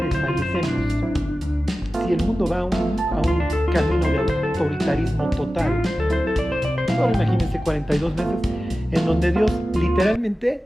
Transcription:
0.00 0.40 F#3 medium
0.00 0.40 C4 medium
0.00 0.40 E4 medium
0.00 0.13 F4 medium
0.11 0.35 D3 medium
0.11 0.26 C5 medium
0.11 kick medium
0.11 closed hi-hat medium
0.28 0.39 F4 medium
0.37 0.61 F#2 medium
0.37 closed hi-hat medium
0.42 0.53 C5 medium
0.55 0.65 F4 medium
0.63 0.91 F#3 medium
0.63 0.91 C4 medium
0.63 0.91 E4 medium
0.63 snare loud
0.63 closed hi-hat medium
0.68 1.67 D4 medium
0.77 1.01 A1 medium
0.90 closed hi-hat medium
1.02 1.15 F#3 medium
1.02 1.15 C4 medium
1.02 1.15 E4 medium
1.15 1.39 G1 loud
1.15 kick loud
1.15 closed hi-hat medium
1.41 1.65 D2 medium
1.41 closed hi-hat medium
1.68 snare medium
1.68 closed hi-hat medium
1.82 2.05 G1 medium
1.94 2.48 A3 medium
1.94 2.48 B3 medium
1.94 2.48 F4 medium
1.94 closed hi-hat medium
2.19 2.68 F1 loud
2.19 kick medium
2.19 closed hi-hat medium
2.46 closed hi-hat medium
2.72 3.07 G1 medium
2.72 2.99 A3 medium
2.72 2.99 B3 medium
2.72 2.99 F4 medium
2.72 2.96 E5 medium
2.72 snare loud
2.72 closed hi-hat medium
2.98 3.22 A5 medium
2.98 closed hi-hat medium
3.11 3.23 G1 medium
3.11 3.24 A3 medium
3.11 3.24 B3 medium
3.11 3.24 F4 medium
3.24 3.47 D2 loud
3.24 3.39 F4 medium
3.24 kick loud
3.24 closed hi-hat medium
3.40 3.51 D4 loud
3.50 3.86 D2 medium
3.50 3.64 A4 medium
3.50 closed hi-hat medium
3.68 3.78 F4 medium
3.75 3.90 A4 medium
3.75 snare loud
3.75 closed hi-hat medium
3.89 4.13 D2 medium
3.89 4.03 F4 medium
4.02 4.56 F#3 medium
4.02 4.56 C4 medium
4.02 4.56 E4 medium
4.02 4.16 C5 medium
4.02 closed hi-hat medium
4.18 4.29 A4 medium
4.28 4.52 D3 loud
4.28 4.42 C5 loud
4.28 kick medium
4.28 closed hi-hat medium
4.43 4.54 A4 medium
4.54 4.78 F#2 medium
4.54 5.06 F#4 medium
4.54 closed hi-hat medium
4.80 5.07 F#3 medium
4.80 5.07 C4 medium
4.80 5.07 E4 medium
4.80 snare loud
4.80 closed hi-hat medium
4.93 5.17 A1 medium
5.07 closed hi-hat medium
5.19 5.82 F#3 medium
5.19 5.82 C4 medium
5.19 5.82 D4 medium
5.32 kick loud
5.32 closed hi-hat medium
5.58 5.82 A1 medium
5.58 5.85 F4 loud
5.58 closed hi-hat medium
5.84 5.98 C5 medium
5.84 snare medium
5.84 closed hi-hat medium
5.98 6.21 D2 medium
5.98 6.11 A4 medium
6.10 6.64 F#3 medium
6.10 6.64 C4 medium
6.10 6.64 E4 medium
6.10 6.24 C5 loud
6.10 closed hi-hat medium
6.27 6.37 A4 medium
6.36 6.60 C2 medium
6.36 6.50 D5 medium
6.36 kick medium
6.36 closed hi-hat medium
6.52 6.63 C5 medium
6.62 6.85 C3 medium
6.62 6.76 D5 medium
6.62 closed hi-hat medium
6.78 6.89 C5 medium
6.88 7.12 B2 medium
6.88 7.15 F#3 medium
6.88 7.15 C4 medium
6.88 7.15 E4 medium
6.88 7.14 F5 medium
6.88 snare loud
6.88 closed hi-hat medium
7.14 7.37 A2 medium
7.14 8.66 G5 medium
7.14 kick medium
7.14 closed hi-hat medium
7.28 7.40 F#3 medium
7.28 7.40 C4 medium
7.28 7.40 F#4 medium
7.40 7.64 G1 loud
7.40 kick loud
7.40 closed hi-hat medium
7.66 8.02 G1 medium
7.66 closed hi-hat medium
7.92 snare medium
7.92 closed hi-hat medium
8.06 8.29 G1 medium
8.17 8.72 A3 medium
8.17 8.72 B3 medium
8.17 8.72 F4 medium
8.17 closed hi-hat medium
8.44 8.67 G2 loud
8.44 kick medium
8.44 closed hi-hat medium
8.70 8.94 B1 medium
8.70 closed hi-hat medium
8.96 9.23 A3 medium
8.96 9.23 B3 medium
8.96 9.23 F4 medium
8.96 snare medium
8.96 closed hi-hat medium
9.09 9.33 D2 medium
9.22 closed hi-hat medium
9.36 9.98 A3 medium
9.36 9.98 B3 medium
9.36 9.98 F4 medium
9.48 kick loud
9.48 closed hi-hat medium
9.74 9.97 D2 medium
9.74 10.00 F4 loud
9.74 closed hi-hat medium
10.00 10.14 D5 medium
10.00 snare loud
10.00 closed hi-hat medium

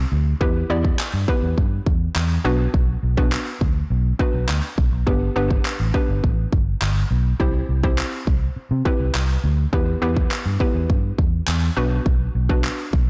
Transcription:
0.12 0.33 D2 medium
0.41 0.62 E2 loud
0.41 0.55 B3 medium
0.41 0.55 E4 medium
0.41 0.55 G4 medium
0.41 0.55 B4 medium
0.41 kick loud
0.70 0.91 E2 medium
0.70 0.99 B3 medium
0.70 0.99 E4 medium
0.70 0.99 G4 medium
0.70 0.99 D5 medium
0.85 kick medium
0.99 clap loud
1.14 1.24 G2 medium
1.28 1.86 B3 medium
1.28 1.86 E4 medium
1.28 1.86 G4 medium
1.28 1.86 B4 loud
1.28 kick medium
1.43 1.53 E2 medium
1.58 1.79 G2 loud
1.58 kick medium
1.86 2.08 E2 medium
1.86 kick medium
2.16 2.37 E2 loud
2.16 clap loud
2.45 2.66 B1 medium
2.45 3.03 B3 medium
2.45 3.03 D4 medium
2.45 3.03 F#4 medium
2.45 3.03 B4 medium
2.74 2.95 B1 loud
2.74 kick loud
3.03 3.35 B1 medium
3.17 3.68 B3 medium
3.17 3.68 D4 medium
3.17 3.68 F#4 medium
3.17 3.68 B4 medium
3.17 kick loud
3.32 clap loud
3.61 3.82 D2 medium
3.61 kick medium
3.90 4.12 B1 loud
4.19 4.63 B3 medium
4.19 4.63 D4 medium
4.19 4.63 F#4 medium
4.19 4.63 B4 medium
4.19 kick loud
4.34 4.45 B1 medium
4.49 4.59 D2 medium
4.49 clap loud
4.78 4.88 B1 medium
4.78 kick medium
4.92 5.03 B1 medium
5.07 5.21 B3 medium
5.07 5.21 D4 medium
5.07 5.21 G4 medium
5.07 5.21 B4 medium
5.07 kick loud
5.36 5.57 G1 loud
5.36 5.65 B3 medium
5.36 5.65 D4 medium
5.36 5.65 G4 medium
5.36 5.65 B4 medium
5.51 kick loud
5.65 clap loud
5.80 5.90 A1 medium
5.94 6.52 B3 medium
5.94 6.52 D4 medium
5.94 6.52 G4 medium
5.94 6.52 B4 medium
5.94 kick medium
6.09 6.19 G1 medium
6.24 6.45 A1 medium
6.24 kick medium
6.53 6.74 G1 medium
6.53 kick medium
6.82 7.03 G1 loud
6.82 clap loud
7.11 7.32 B1 medium
7.40 7.61 C2 loud
7.40 7.61 C4 medium
7.40 7.62 E4 medium
7.40 7.62 G4 medium
7.40 7.62 C5 loud
7.40 kick loud
7.69 8.01 C2 loud
7.83 8.34 C4 medium
7.83 8.34 E4 medium
7.83 8.34 G4 medium
7.83 8.34 C5 medium
7.83 kick medium
7.98 clap loud
8.27 8.48 C2 medium
8.27 kick medium
8.56 muted fingered electric bass stroke soft
8.71 8.82 C3 medium
8.85 9.29 C4 medium
8.85 9.29 E4 medium
8.85 9.29 G4 medium
8.85 9.29 B4 medium
8.85 kick medium
9.00 9.11 C2 medium
9.15 9.36 C2 loud
9.15 clap loud
9.44 9.65 D2 medium
9.73 9.94 E2 loud
9.73 9.87 B3 medium
9.73 9.87 E4 medium
9.73 9.87 G4 medium
9.73 9.87 B4 loud
9.73 kick loud
10.02 10.23 E2 medium
10.02 10.31 B3 medium
10.02 10.31 E4 medium
10.02 10.31 G4 medium
10.02 10.31 B4 loud
10.17 kick loud
10.31 clap loud
10.46 10.56 G2 medium
10.60 11.18 B3 medium
10.60 11.18 E4 medium
10.60 11.18 G4 medium
10.60 11.18 B4 loud
10.60 kick medium
10.75 10.85 E2 medium
10.90 11.11 G2 loud
10.90 kick medium
11.18 11.40 E2 medium
11.18 kick loud
11.47 11.69 E2 loud
11.47 clap loud
11.76 11.98 B1 medium
11.76 12.35 B3 medium
11.76 12.35 D4 medium
11.76 12.35 F#4 medium
11.76 12.35 B4 loud
12.06 12.27 B1 loud
12.06 kick loud
12.35 12.67 B1 loud
12.49 13.00 B3 medium
12.49 13.00 D4 medium
12.49 13.00 F#4 medium
12.49 13.00 B4 medium
12.49 kick loud
12.64 clap loud
12.93 13.10 B1 medium
12.93 kick medium

